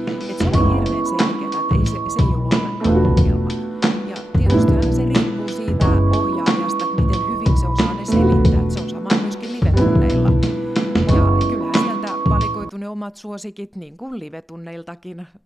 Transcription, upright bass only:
0.40 F1
0.54 F#1
1.71 A1
2.05 muted upright bass stroke
2.19 B1
2.85 E1
4.35 F#1
4.50 A1
4.68 muted upright bass stroke
4.83 B1
5.68 F1
5.81 F#1
6.98 A1
7.33 muted upright bass stroke
7.46 B1
8.12 E1
9.62 F#1
9.77 A1
9.96 muted upright bass stroke
10.10 B1
10.95 F1
11.09 F#1
12.26 A1
12.60 muted upright bass stroke

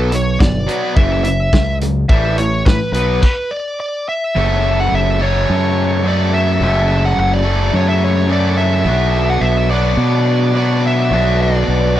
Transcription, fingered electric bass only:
Already playing: B1
0.40 G1
0.96 F#1
1.53 C#2
2.09 A1
2.66 A2
2.92 B1
4.36 F#1
4.92 F#1
5.50 F#2
6.61 F#1
7.18 F#1
7.73 F#2
8.85 B1
9.41 B1
9.97 B2
11.11 B1
11.68 B1

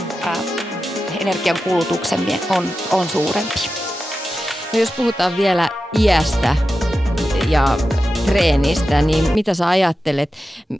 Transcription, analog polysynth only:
0.10 G#4
0.47 G#4
0.96 G#4
1.32 F4
2.05 F#4
2.42 F#4
2.91 F#4
3.27 F4
4.01 D#4
4.37 D#4
4.86 C#4
5.23 A#3
5.96 A#4
6.32 A#4
6.81 A#4
7.18 G#4
7.91 G#4
8.28 G#4
8.76 G#4
9.13 F4

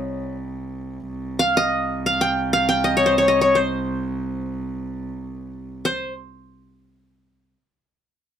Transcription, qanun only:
Already playing: C#5 D#5
1.39 F5
1.57 D#5
2.06 F5
2.21 G5
2.53 F5
2.69 G5
2.84 D#5
2.97 C#5
3.06 C5
3.18 C#5
3.28 D#5
3.41 C#5
3.55 C5
5.85 C5

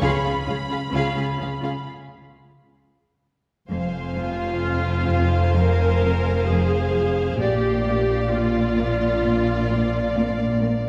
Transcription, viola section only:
0.00 C#4 F4
0.23 C#4 F4
0.47 C#4 F4
0.69 C#4 F4
0.92 C#4 F4
1.15 C#4 F4
1.38 C#4 F4
1.62 C#4 F4
4.16 F4
5.55 A#4
6.48 G#4
7.40 G4
8.32 F4

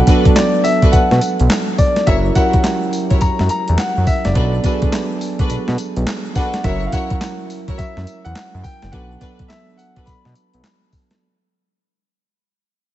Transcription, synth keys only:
Already playing: F#3 B3 D4 A4
0.08 F#3 B3 D4 A4
2.07 F#3 C#4 E4 A#4
2.35 F#3 C#4 E4 G4
2.43 A#4
4.36 F#3 B3 D4 A4
4.64 F#3 B3 D4 G#4
4.72 A4
6.64 F#3 C#4 E4 A#4
6.93 F#3 C#4 E4 A#4
8.93 F#3 B3 D4 A4
9.21 F#3 B3 D4 A4

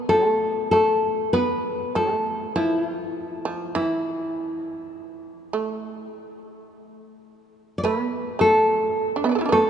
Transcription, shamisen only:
0.09 A3
0.73 A3
1.34 B3
1.95 A3
2.56 F3
3.45 F3
3.75 E3
5.53 A3
7.85 B3
8.39 A3
9.16 D4
9.24 B3 E5
9.29 B4 D5
9.35 F4 A4
9.41 E4
9.46 B3 D4
9.52 A3

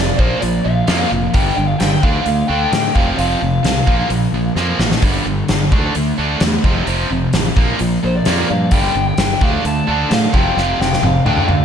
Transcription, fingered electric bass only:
Already playing: F1
0.19 A#1
0.43 A#1
0.66 A#1
0.88 F2
1.12 F1
1.34 G1
1.58 G1
1.81 G1
2.04 D2
2.26 D2
2.49 D2
2.72 A2
2.95 F1
3.19 F1
3.42 F1
3.64 C2
3.88 A#1
4.10 A#1
4.32 A#1
4.56 F2
4.79 A1
5.02 G1
5.26 G1
5.49 G1
5.72 D2
5.96 D2
6.18 D2
6.41 E2
6.64 F1
6.87 F1
7.11 F1
7.34 A1
7.57 A#1
7.81 A#1
8.04 A#1
8.27 F2
8.50 G2
8.72 G1
8.95 G1
9.18 G1
9.41 D2
9.65 D2
9.88 D2
10.11 A2
10.34 F1
10.57 F1
10.79 F1
11.02 F1
11.26 D2
11.49 D2

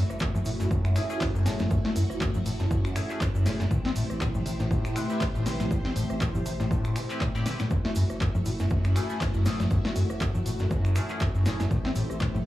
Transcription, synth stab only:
0.96 A3 C#4 E4 G#4
1.10 A3 C#4 E4 G#4
1.46 A3 C#4 E4 G#4
2.96 A3 C#4 E4 G#4
3.10 A3 C#4 E4 G#4
3.46 A3 C#4 E4 G#4
4.96 C4 E4 G4 B4
5.10 C4 E4 G4 B4
5.46 C4 E4 G4 B4
7.10 C4 E4 G4 B4
7.35 C4 E4 G4 D5
7.46 C4 E4 G4 B4
8.96 A3 C#4 E4 G#4
9.10 A3 C#4 E4 G#4
9.46 A3 C#4 E4 G#4
10.96 A3 C#4 E4 G#4
11.10 A3 C#4 E4 G#4
11.46 A3 C#4 E4 G#4

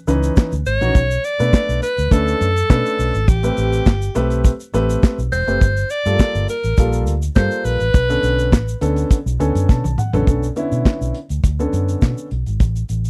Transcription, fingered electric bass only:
0.08 C#2
0.52 D2
0.66 G#1
0.82 A#1
0.95 B1
1.40 B2
1.69 B1
1.98 D2
2.11 D2
2.41 F#2
2.70 B2
2.99 B1
3.15 G#1
3.28 A1
3.58 A1
3.86 G1
4.16 B1
4.74 A1
5.18 B1
5.32 E1
5.47 F#1
5.61 G1
6.06 G2
6.35 G1
6.64 A1
6.78 A#1
7.07 D2
7.36 G2
7.65 A#1
7.81 A1
7.94 B1
8.23 B1
8.53 A1
8.82 D2
9.26 B1
9.40 D2
9.55 F#2
9.69 B2
9.84 B1
10.13 A1
10.27 B1
10.72 B2
11.01 B1
11.30 D2
11.44 D2
11.73 F#2
12.02 B2
12.32 B1
12.47 G#1
12.60 A1
12.90 A1

